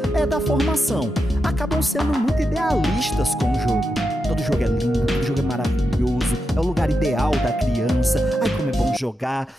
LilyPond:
<<
  \new Staff \with { instrumentName = "Soft synth lead" } { \time 4/4 \key aes \dorian \tempo 4 = 107 aes'8 aes'4. r2 | ees''8 ges''8 aes''4 ges''4 f''8 ees''8 | bes'8 bes'4. r2 | c''8 ees''8 f''8 ees''8 c''4. f''8 | }
  \new Staff \with { instrumentName = "String machine" } { \clef bass \time 4/4 \key aes \dorian <des f aes f'>1 | <ces ees aes>1 | <des ges bes ges'>1 | <c ges aes ees'>1 | }
  \new Staff \with { instrumentName = "Analog synth bass" } { \clef bass \time 4/4 \key aes \dorian des,16 des,16 r16 des,16 des,16 r16 des,16 r8 des,16 des,16 r16 des,16 r16 des,16 r16 | aes,,16 aes,,16 r16 aes,,16 aes,,16 r16 aes,,16 r8 aes,,16 aes,,16 r16 aes,,16 r16 aes,,16 r16 | ges,,16 ges,,16 r16 ges,,16 ges,,16 r16 ges,,16 r8 ges,,16 ges,,16 r16 ges,,16 r16 ges,,16 r16 | aes,,16 aes,,16 r16 aes,,16 aes,,16 r16 aes,,16 r8 aes,,16 aes,,16 r16 aes,,16 r16 aes,,16 r16 | }
  \new DrumStaff \with { instrumentName = "Drums" } \drummode { \time 4/4 <hh bd>16 hh16 hh16 hh16 <hh sn>16 hh16 hh16 hh16 <hh bd>16 hh16 <hh bd>16 hh16 <hc hh>16 hh16 <hc hh>16 <hc hh>16 | <hh bd>16 hh16 hh16 hh16 <hh sn>16 hh16 hh16 hh16 <hh bd>16 hh16 hh16 hh16 <hh sn>16 hh16 hh16 hh16 | <hh bd>16 hh16 hh16 hh16 <hh sn>16 hh16 hh16 hh16 <hh bd>16 hh16 <hh bd>16 hh16 <hh sn>16 hh16 <hh bd>16 hh16 | <hh bd>16 hh16 hh16 hh16 <hh sn>16 hh16 hh16 hh16 <hh bd>16 hh16 hh16 hh16 <hh sn>16 hh16 hho16 hh16 | }
>>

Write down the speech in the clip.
é da formação, acabam sendo muito idealistas com o jogo. Todo jogo é lindo, todo jogo é maravilhoso, é o lugar ideal da criança. Ai, como é bom jogar,